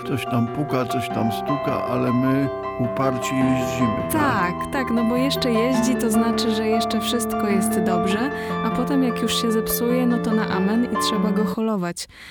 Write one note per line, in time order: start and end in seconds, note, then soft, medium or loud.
0.00 0.46 B2 soft
0.00 0.25 F5 soft
0.00 1.09 G5 medium
0.00 0.26 D6 medium
0.06 0.67 G4 medium
0.26 0.88 F5 medium
0.26 0.88 D6 medium
0.47 1.11 B2 soft
0.69 1.28 G4 medium
0.89 1.12 F5 medium
0.89 1.12 D6 medium
1.10 3.46 C2 medium
1.10 3.39 G5 medium
1.29 1.85 G4 medium
1.48 1.66 G2 medium
1.48 2.06 E5 medium
1.48 2.06 C6 medium
1.68 2.83 G2 medium
1.86 2.44 G4 medium
2.07 2.62 E5 medium
2.07 2.25 C6 medium
2.26 2.63 C6 medium
2.45 3.02 G4 medium
2.63 3.21 E5 medium
2.63 3.21 C6 medium
2.84 3.45 G2 medium
3.03 3.60 G4 medium
3.22 3.79 E5 medium
3.22 3.79 C6 medium
3.41 5.79 E2 medium
3.41 5.79 G5 medium
3.61 4.19 G4 medium
3.80 3.98 E3 medium
3.80 4.37 E5 medium
3.80 4.37 C6 medium
4.00 5.15 E3 medium
4.20 4.76 G4 medium
4.38 4.96 E5 medium
4.38 4.58 C6 medium
4.59 4.96 C6 medium
4.77 5.35 G4 medium
4.96 5.54 E5 medium
4.96 5.54 C6 medium
5.16 5.79 E3 medium
5.36 5.79 G4 medium
5.55 5.79 E5 medium
5.55 5.79 C6 medium
5.74 8.15 D2 medium
5.74 8.09 A5 medium
5.95 6.51 A4 medium
6.13 6.32 A2 medium
6.13 6.71 F5 medium
6.13 6.71 D6 medium
6.33 7.49 A2 medium
6.52 7.11 A4 medium
6.72 7.30 F5 medium
6.72 6.91 D6 medium
6.92 7.31 D6 medium
7.12 7.69 A4 medium
7.32 7.89 F5 medium
7.32 7.89 D6 medium
7.50 8.15 A2 medium
7.71 8.30 A4 medium
7.90 10.54 F5 medium
7.90 8.49 D6 medium
8.10 10.54 F2 medium
8.10 10.51 A5 medium
8.31 8.89 A4 medium
8.49 8.69 F3 medium
8.49 9.08 D5 medium
8.49 9.09 D6 loud
8.71 9.88 F3 medium
8.90 9.48 A4 medium
9.09 9.69 D5 medium
9.09 9.29 D6 medium
9.30 9.68 D6 medium
9.49 10.09 A4 medium
9.69 10.30 D5 medium
9.69 10.31 D6 medium
9.89 10.55 F3 medium
10.10 10.93 D4 medium
10.10 10.73 A4 medium
10.31 10.93 D5 medium
10.31 11.54 D6 medium
10.51 11.54 F#2 medium
10.51 11.54 A5 medium
10.74 11.35 A4 medium
10.94 11.54 D4 medium
10.94 11.54 D5 medium
10.94 11.54 C6 medium
11.15 11.54 F#3 medium
11.36 11.54 A4 medium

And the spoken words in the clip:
Coś tam puka, coś tam stuka, ale my uparcie jeździmy, tak? Tak, tak, no bo jeszcze jeździ, to znaczy, że jeszcze wszystko jest dobrze, a potem jak już się zepsuje, no to na amen i trzeba go holować